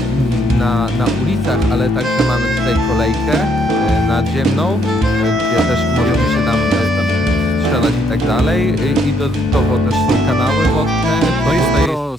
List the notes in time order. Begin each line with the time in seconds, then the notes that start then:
Already playing: B1 A2 F#3
0.31 A2 E3, snare, ride
0.50 A1 A2 E3, kick, ride
0.88 A2 E3, snare, ride
1.06 G1 A2 F#3, snare, ride
1.44 A2 E3 A3 B3 C#4 G4, snare, ride
1.62 A1 A2 E3, kick, snare, ride
2.00 A2 E3 C5, muted fingered electric bass stroke, snare, ride
2.18 B1 A2 F#3, snare, ride
2.57 A2 E3 E5, snare, ride
2.75 C#2 A2 E3 A5, kick, ride
3.13 A2 E3, snare, ride
3.32 D2 A2 F#3 G5, snare, ride
3.69 A2 E3 A3 B3 C#4 G4, muted fingered electric bass stroke, snare, ride
3.88 E2 A2 E3, kick, snare, ride
4.26 A2 E3, snare, ride
4.45 G2 A2 F#3, snare, ride
4.82 A2 E3 A4, snare, ride
5.01 A2 E3 C5, kick, snare, ride
5.24 E5
5.38 A2 E3, muted fingered electric bass stroke, snare, ride
5.57 E2 A2 F#3, snare, ride
5.96 A2 E3 A3 C4 D4 F#4 D5, snare, ride
6.14 D2 D3 A3 C5, kick, snare, ride
6.36 D5
6.52 D3 A3, snare, ride
6.70 F#2 D3 B3, snare, ride
7.08 D3 A3, snare, ride
7.27 E2 D3 A3, kick, snare, ride
7.64 D3 E3 A3 C4 D4 F#4, snare, ride
7.83 B1 D3 B3, snare, ride
8.20 D3 E3 A3 C4 D4 F#4, snare, ride
8.39 A1 D3 A3, kick, ride
8.77 D3 A3, snare, ride
8.95 G1 D3 B3, snare, ride
9.34 D3 A3, snare, ride
9.52 F#1 D3 E3 A3 C4 D4 F#4, kick, snare, ride
9.91 D3 A3 A5, snare, ride
10.08 G1 D3 E3 A3 B3 C4 D4 F#4, snare, ride
10.12 E5
10.30 D5
10.46 D3 A3 C5, snare, ride
10.64 A1 A2 E3 A3 B3 C#4 G4, kick, snare, ride
10.68 A4
10.86 G4
11.02 A2 E3 E4, snare, ride
11.21 B1 A2 F#3 C4, snare, ride
11.41 E4
11.57 A2 E3 A3 B3 C#4 G4, snare, ride
11.77 C#2 A2 E3, kick, ride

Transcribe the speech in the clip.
na, na ulicach, ale także mamy tutaj kolejkę e, nadziemną, e, gdzie Tak, też możemy się tam e, mhm. strzelać i tak dalej. I, I dodatkowo też są kanały wodne, co No jest tutaj sporo,